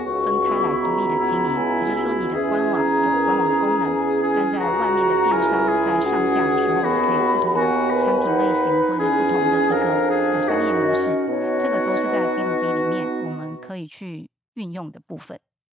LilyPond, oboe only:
\new Staff \with { instrumentName = "Oboe" } { \time 3/4 \key b \major \tempo 4 = 80 r8 e'4 e'4 e'8 | gis'8 gis'4 gis'4 gis'8 | fis'4 ais'8 gis'4. | fis'4 fis'8 b'4. |
gis'4 ais'8 gis'8 fis'8 r8 | fis'2~ fis'8 r8 | }